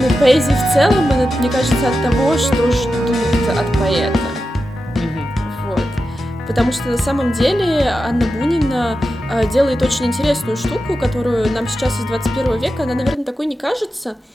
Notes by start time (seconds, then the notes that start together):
Already playing: G#2 B3 D#4 F#4 F#5 G#5 D#6
0.01 B1
0.09 G#2 D#3 F#3 B3 F#4 G#4 D#5, kick, snare, hi-hat pedal, open hi-hat, tambourine
0.30 F#1 F#3 B3 F#4, hi-hat pedal, open hi-hat, tambourine
0.50 G#1 D#3 F#3 B3 D#4 F#4 F#5, kick, hi-hat pedal, open hi-hat
0.70 G#1 F#3 B3 F#4, hi-hat pedal, open hi-hat, tambourine
0.90 G#2 D#3 F#3 B3 F#4 G#4 G5, kick, snare, hi-hat pedal, open hi-hat, tambourine
1.10 D#2 D#3 A#3 C#4 G4 C#5 G5 A#5, kick, hi-hat pedal, open hi-hat, tambourine
1.31 D#3 A#3 C#4 G4, hi-hat pedal, open hi-hat, tambourine
1.50 A#3 C#4 G4, hi-hat pedal, open hi-hat, tambourine
1.62 A#1
1.70 D#3 A#3 C#4 G4 A#4, kick, snare, hi-hat pedal, open hi-hat, tambourine
1.90 D#2 A#3 C#4 G4, hi-hat pedal, open hi-hat, tambourine
2.05 B4
2.10 D#3 A#3 C#4 D#4 G4 A#4, kick, hi-hat pedal, open hi-hat, tambourine
2.31 D#2 A#3 C#4 G4, hi-hat pedal, open hi-hat, tambourine
2.43 C#5
2.52 D#3 A#3 C#4 G4 A#4 B4, kick, snare, hi-hat pedal, open hi-hat, tambourine
2.72 B1 B2 A#3 B3 D#4 F#4 F#5 D#6, kick, hi-hat pedal, open hi-hat, tambourine
2.81 A#4
2.92 B1 B2 F#3 A#3 D#4 F#4, hi-hat pedal, open hi-hat, tambourine
3.12 A#3 B3 D#4 F#4, hi-hat pedal, open hi-hat, tambourine
3.25 D#2
3.33 B2 F#3 A#3 D#4 F#4 A#4, kick, snare, hi-hat pedal, open hi-hat, tambourine
3.52 A#1 A#3 B3 D#4 F#4 G#4, hi-hat pedal, open hi-hat, tambourine
3.73 D#2 D#3 A#3 C#4 G4 C#5 G5, kick, hi-hat pedal, open hi-hat, tambourine
3.94 D#2 A#3 C#4 G4, hi-hat pedal, open hi-hat, tambourine
4.14 D#3 A#3 C#4 G4 A#4, kick, snare, hi-hat pedal, open hi-hat, tambourine
4.34 A#3 C#4 G4, hi-hat pedal, open hi-hat, tambourine
4.55 G#1 G#2, kick, closed hi-hat
4.76 B3
4.86 A#1
4.96 D#4, kick, snare, closed hi-hat
5.17 G#1 A#4
5.37 G#2 G#3, kick, closed hi-hat
5.58 G#1 D#4
5.77 G#1 A#4, kick, snare, closed hi-hat
5.98 E1 E3, kick
6.18 E1 E3, closed hi-hat
6.40 B3
6.49 G#1
6.59 E4, kick, snare, closed hi-hat
6.80 B1 G#4
6.99 E2 G#3, kick, closed hi-hat
7.20 E1 E4
7.40 G#1 G#4, kick, snare, closed hi-hat
7.59 A#1 E4
7.80 D#2 D#3, kick, closed hi-hat
8.01 C#4
8.11 E2
8.21 D#4, kick, snare, closed hi-hat
8.41 D#2 A#4
8.61 D#3 F#3, kick, closed hi-hat
8.81 D#2 D#4
9.02 D#2 A#4, kick, snare, closed hi-hat
9.22 C#2 D#4
9.43 D#2 D#3, kick, closed hi-hat
9.63 C#4
9.73 D#2
9.83 D#4, kick, snare, closed hi-hat
10.03 F#2 A#4
10.24 D#3 F#3, kick, closed hi-hat
10.43 A#2 D#4
10.64 A#1 A#4, kick, snare, closed hi-hat
10.85 C#2 D#4
11.05 G#1 G#2, kick, closed hi-hat
11.26 B3
11.35 A#1
11.45 D#4, kick, snare, closed hi-hat
11.64 G#1 G#4
11.77 A#4
11.85 G#2 G#3, kick, closed hi-hat
12.05 G#1 D#4
12.26 G#1 A#4, kick, snare, closed hi-hat
12.46 E1 E3, kick
12.66 E1 E3, closed hi-hat
12.87 B3
12.97 G#1
13.07 E4, kick, snare, closed hi-hat